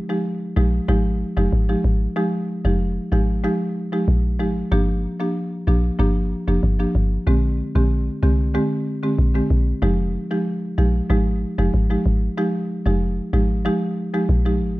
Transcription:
0.09 F3 G#3 D#4 G4
0.56 A#1 F3 G#3 D#4 G4
0.88 G#1 F3 G#3 D#4 G4
1.37 F1 F3 G#3 D#4 G4
1.53 G#1
1.69 F3 G#3 D#4 G4
1.84 G#1
2.16 F3 G#3 D#4 G4
2.65 F1 F3 G#3 D#4 G4
3.12 G#1 F3 G#3 D#4 G4
3.44 F3 G#3 D#4 G4
3.92 F3 G#3 D#4 G4
4.08 A#1
4.40 G#1 F3 G#3 D#4 G4
4.71 G1 F3 A#3 D4 G4
5.20 F3 A#3 D4 G4
5.67 A#1 F3 A#3 D4 G4
5.99 G1 F3 A#3 D4 G4
6.48 F1 F3 A#3 D4 G4
6.63 G1
6.80 F3 A#3 D4 G4
6.95 G1
7.27 A#1 D3 G#3 C4 G4
7.75 A#1 D3 G#3 C4 G4
8.22 C2 D3 G#3 C4 G4
8.54 D3 G#3 C4 G4
9.03 D3 G#3 C4 G4
9.19 A#1
9.35 D3 G#3 C4 G4
9.50 A#1
9.82 F1 F3 G#3 D#4 G4
10.31 F3 G#3 D#4 G4
10.78 A#1 F3 G#3 D#4 G4
11.10 G#1 F3 G#3 D#4 G4
11.58 F1 F3 G#3 D#4 G4
11.74 G#1
11.90 F3 G#3 D#4 G4
12.06 G#1
12.37 F3 G#3 D#4 G4
12.86 F1 F3 G#3 D#4 G4
13.33 G#1 F3 G#3 D#4 G4
13.65 F3 G#3 D#4 G4
14.14 F3 G#3 D#4 G4
14.29 A#1
14.46 F3 G#3 D#4 G4
14.61 G#1

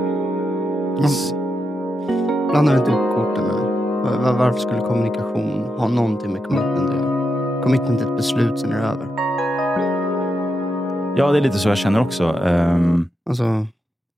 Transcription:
Already playing: F#3 C#4 D#4 G#4 A#4
2.09 A#3 F#4
2.29 C#4 A#4
2.49 F4 C#5
2.70 F#4 D#5
2.87 G#3 D#4 F#4
2.92 A#4 C5
6.52 C#3 C#4 E4
6.56 B4 D#5
6.61 F4
9.18 C#5 A#5
9.38 B4 G#5
9.59 D#5
9.76 F#3 C#4 G#4
9.80 A#4 D#5

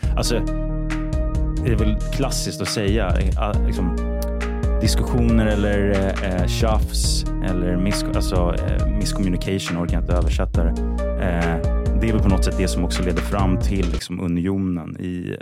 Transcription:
0.03 D#1 D#3, kick, closed hi-hat
0.25 D#4, closed hi-hat
0.47 D#5, closed hi-hat
0.69 D#3
0.90 D#4, clap, closed hi-hat
1.13 D#1 D#5, kick, closed hi-hat
1.35 D#1 D#3, kick, closed hi-hat
1.57 F#2 D#4, closed hi-hat
1.68 D#1, kick
1.78 D#5, kick, closed hi-hat
2.00 D#3, open hi-hat
2.22 closed hi-hat
2.44 closed hi-hat
2.66 clap, closed hi-hat
2.88 D#1, kick, closed hi-hat
3.10 A#1, kick, closed hi-hat
3.16 closed hi-hat
3.21 kick, closed hi-hat
3.26 closed hi-hat
3.32 kick, closed hi-hat
3.54 A#1 A#3, kick, closed hi-hat
3.76 G#4, closed hi-hat
3.97 D5, closed hi-hat
4.19 A#3
4.41 G#4, clap, closed hi-hat
4.63 A#1 D5, kick, closed hi-hat
4.85 A#1 A#3, kick, closed hi-hat
5.07 G#4, closed hi-hat
5.18 A#1, kick
5.29 D5, kick, closed hi-hat
5.51 A#3, open hi-hat
5.73 closed hi-hat
5.95 clap, closed hi-hat
6.02 closed hi-hat
6.09 closed hi-hat
6.17 clap, closed hi-hat
6.24 closed hi-hat
6.31 closed hi-hat
6.38 A#2, kick, closed hi-hat
6.60 A#1, kick, closed hi-hat
6.68 kick, closed hi-hat
6.75 closed hi-hat
6.82 kick, closed hi-hat
6.89 closed hi-hat
6.97 closed hi-hat
7.04 D#1 D#3, kick, closed hi-hat
7.26 D#4, closed hi-hat
7.48 D#5, closed hi-hat
7.70 D#3
7.91 D#4, clap, closed hi-hat
8.13 D#1 D#5, kick, closed hi-hat
8.36 D#1 D#3, kick, closed hi-hat
8.57 F#2 D#4, closed hi-hat
8.68 D#1, kick
8.79 D#5, kick, closed hi-hat
9.01 D#3, open hi-hat
9.23 closed hi-hat
9.45 closed hi-hat
9.67 clap, closed hi-hat
9.89 D#1, kick, closed hi-hat
10.11 A#1, kick, closed hi-hat
10.16 closed hi-hat
10.22 kick, closed hi-hat
10.27 closed hi-hat
10.33 kick, closed hi-hat
10.54 A#1 A#3, kick, closed hi-hat
10.76 G#4, closed hi-hat
10.98 D5, closed hi-hat
11.20 A#3
11.42 G#4, clap, closed hi-hat
11.64 A#1 D5, kick, closed hi-hat
11.86 A#1 A#3, kick, closed hi-hat
12.08 G#4, closed hi-hat
12.19 A#1, kick
12.29 A#1 D5, kick, closed hi-hat
12.51 A#3, open hi-hat
12.73 closed hi-hat
12.95 clap, closed hi-hat
13.03 closed hi-hat
13.10 closed hi-hat
13.17 clap, closed hi-hat
13.24 closed hi-hat
13.32 closed hi-hat
13.39 A#2, kick, closed hi-hat
13.61 A#1, kick, closed hi-hat
13.68 closed hi-hat
13.76 closed hi-hat
13.83 snare, closed hi-hat
13.90 snare, closed hi-hat

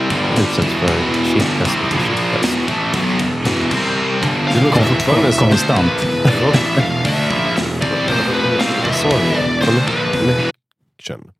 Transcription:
Already playing: C3
0.10 G1 G2 D3 G3, kick, ride
0.36 snare, ride
0.61 E1 E2 B2 E3, kick, ride
0.88 E1 E2 B2 E3, kick, ride
1.14 ride
1.39 G1 G2 D3 G3, snare, ride
1.65 C2 C3 G3 C4, kick, ride
1.91 A#1 A#2 F3 A#3, kick, ride
2.17 ride
2.42 E1 E2 B2 E3, snare, ride
2.67 A1 A2 E3 A3, kick, ride
2.94 B1 B2 F#3 B3, kick, ride
3.19 E1 E2 B2, kick, ride
3.44 E1 E2 B2 E3, snare, ride
3.69 C2 C3 G3 C4, kick, crash
4.21 G1 G2 D3 G3, kick, ride
4.48 F5, snare
4.62 high tom
4.73 E1 E2 B2 E3 E5, mid tom
4.87 floor tom
4.98 E1 E2 B2 E3, kick, open hi-hat
5.24 E1 E2 B2
5.50 D2 D3 A3 D4 C5, snare, open hi-hat
5.76 A#1 A#2 F3 A#3 B4, kick
6.02 E1 E2 B2, kick, open hi-hat
6.27 E1 E2 B2 E3 D5
6.52 A1 A2 E3 A3 E5, snare, open hi-hat
6.78 E1 E2 B2 F5
7.04 D2 D3 A3 D4 E5, kick, open hi-hat
7.30 A#1 A#2 F3 A#3, kick
7.55 E1 E2 B2, snare, open hi-hat
7.82 C2 C3 G3 C4 D5, kick
8.08 F1 F2 C3 F3 C5, kick, open hi-hat
8.34 B4
8.58 C2 C3 G3 C4 F5, snare, open hi-hat
8.84 E1 E2 B2 E3 E5, kick
9.11 E1 E2 B2 E3, kick, open hi-hat
9.36 E1 E2 B2 D5
9.60 D2 D3 A3 D4 C5, snare, open hi-hat
9.87 A#1 A#2 F3 A#3 B4, kick
10.12 E1 E2 B2, kick, open hi-hat
10.37 E1 E2 B2 E3

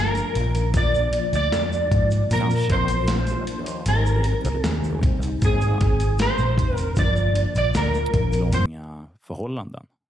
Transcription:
Already playing: G1 D3 F3
0.00 A#3 D4 A#4
0.15 closed hi-hat, shaker
0.35 A#1 F3 A#3 D4, closed hi-hat
0.55 closed hi-hat, shaker
0.74 A#2 D3 F3 A#3 D4 D5, kick, closed hi-hat, shaker
0.95 shaker
1.12 F3 A#3 D4, closed hi-hat
1.33 D2 D5, closed hi-hat, shaker
1.51 F2 D3 F3 A#3, snare, closed hi-hat, shaker
1.55 D4
1.73 shaker
1.90 G#2 F3 A#3 D4, kick, closed hi-hat
2.11 closed hi-hat, shaker
2.29 A#2 D3 F3 A#3 D4 A#4, closed hi-hat, shaker
2.50 closed hi-hat, shaker
2.68 A#1 F3 A#3 D4 C5, kick, closed hi-hat
2.88 closed hi-hat, shaker
3.08 D3 F3 A#3 D4, snare, closed hi-hat, shaker
3.27 closed hi-hat, shaker
3.46 F3 A#3 D4, closed hi-hat
3.66 closed hi-hat, shaker
3.86 G#1 G#2 D#3 G3 C4 D#4 A#4, closed hi-hat, shaker
4.06 shaker
4.24 C4 D#4, closed hi-hat
4.28 G3
4.44 C2, closed hi-hat, shaker
4.63 D#2 D#3 G3 C4 D#4 G#4, snare, closed hi-hat, shaker
4.84 shaker
5.01 C2 G3 C4 D#4, kick, closed hi-hat
5.22 closed hi-hat, shaker
5.41 G#2 D#3 C4 D#4 G#4, kick, closed hi-hat, shaker
5.61 closed hi-hat, shaker
5.79 G#1 C4 D#4, kick, snare, closed hi-hat
6.00 closed hi-hat, shaker
6.18 D#3 G3 C4 D#4 C5, snare, closed hi-hat, shaker
6.38 A#1, shaker
6.56 F1 G3 C4 D#4, kick, closed hi-hat
6.75 A#4, closed hi-hat, shaker
6.96 G1 G2 D3 F3 A#3 D4 D5, kick, closed hi-hat, shaker
7.16 shaker
7.34 F3 A#3 D4, closed hi-hat
7.55 A#1 D5, closed hi-hat, shaker
7.73 D2 D3 F3 A#3 D4 A#4, snare, closed hi-hat, shaker
7.94 shaker
8.12 A#1 F3 A#3 D4, kick, closed hi-hat
8.32 closed hi-hat, shaker
8.51 G2 D3 F3 A#3 D4 C5, closed hi-hat, shaker

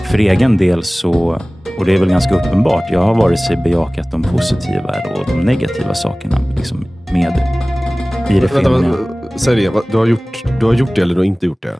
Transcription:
0.00 F#4
0.10 F2, riq, frame drum, darbuka dum
0.23 riq, darbuka ka
0.29 G#4
0.35 F2, riq, frame drum, darbuka dum
0.40 A#4
0.50 darbuka ka
0.62 riq
0.75 darbuka ka
0.88 darbuka ka
1.13 D#2, riq, frame drum, darbuka dum
1.39 riq, darbuka tek, frame drum
1.65 A#4, riq, darbuka tek, frame drum
1.79 C5
1.84 C#5
1.90 C5
1.96 C#5
2.09 D#5
2.17 C2 F5, riq, darbuka dum, frame drum
2.30 D#5, riq
2.42 F2 D#5, riq, darbuka dum, frame drum
2.57 darbuka ka
2.69 F5, riq
2.77 F5
2.83 F5, darbuka ka
2.91 F5
2.95 F3, darbuka ka
3.01 F5
3.06 F5
3.14 F5
3.20 C2 F5, riq, darbuka dum, frame drum
3.28 F5
3.35 F5
3.43 F5, riq, darbuka tek, frame drum
3.72 riq, darbuka tek, frame drum
4.23 F2, riq, frame drum, darbuka dum
4.36 D#5, riq, darbuka ka
4.49 F2, riq, frame drum, darbuka dum
4.65 F#5
4.75 riq
4.89 darbuka ka
4.94 F5
5.02 D#5, darbuka ka
5.15 C#5
5.27 D#2 C5, riq, darbuka dum, frame drum
5.52 riq, darbuka tek, frame drum
5.68 A#4 C5
5.75 A#4
5.79 F4, riq, darbuka tek, frame drum
6.31 C2, riq, darbuka dum, frame drum
6.44 darbuka ka
6.57 F2, riq, frame drum, darbuka dum
6.83 darbuka ka
6.97 darbuka ka
7.07 F3 F#4, riq
7.22 F4, riq, darbuka ka
7.29 F4
7.35 C2 F4, riq, frame drum, darbuka dum
7.46 F4
7.53 F4
7.61 F4, riq, darbuka tek, frame drum
7.68 F4
7.73 F4, riq
7.82 F4
7.86 riq, darbuka tek, frame drum
7.90 F4
7.97 F4, riq, darbuka ka
8.05 F4
8.11 A#3 F4, riq, darbuka tek
8.25 C4, riq, darbuka ka
8.38 F2 C#4, darbuka dum, frame drum
8.64 D#2, darbuka dum, frame drum
8.77 C4, darbuka ka
8.90 A#3, darbuka ka
9.29 C#4, darbuka ka
9.42 F2 C4, darbuka dum, frame drum
9.53 C4
9.59 C4
9.67 C4, darbuka tek, frame drum
9.74 C4
9.82 C4
9.90 C4
9.94 C4, darbuka tek, frame drum
10.05 C4
10.12 C4
10.18 C4, darbuka ka
10.27 C4
10.34 C4
10.44 C2 A#3, darbuka dum, frame drum
10.70 F2, darbuka dum, frame drum
10.84 G#3, darbuka ka
10.98 A#3, darbuka ka

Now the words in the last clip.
för egen del så, och det är väl ganska uppenbart, jag har vare sig bejakat de positiva eller de negativa sakerna liksom med i det Vänta, feminina. säg det igen. Du har, gjort, du har gjort det eller du har inte gjort det?